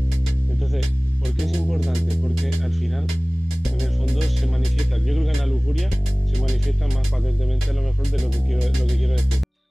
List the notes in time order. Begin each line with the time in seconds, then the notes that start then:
Already playing: C2
0.12 closed hi-hat
0.26 closed hi-hat
0.83 closed hi-hat
1.25 closed hi-hat
1.38 E2, closed hi-hat
1.54 closed hi-hat
1.82 closed hi-hat
1.95 closed hi-hat
2.10 closed hi-hat
2.37 closed hi-hat
2.52 closed hi-hat
3.09 closed hi-hat
3.51 closed hi-hat
3.65 B1, closed hi-hat
3.80 closed hi-hat
4.08 closed hi-hat
4.21 closed hi-hat
4.36 closed hi-hat
4.65 closed hi-hat
4.79 closed hi-hat
5.34 closed hi-hat
5.78 closed hi-hat
5.91 G1, closed hi-hat
6.06 closed hi-hat
6.35 closed hi-hat
6.48 closed hi-hat
6.62 closed hi-hat
6.91 closed hi-hat
7.04 closed hi-hat
7.61 closed hi-hat
8.04 closed hi-hat
8.18 C2, closed hi-hat
8.32 closed hi-hat
8.61 closed hi-hat
8.74 closed hi-hat
8.89 closed hi-hat
9.18 closed hi-hat
9.31 closed hi-hat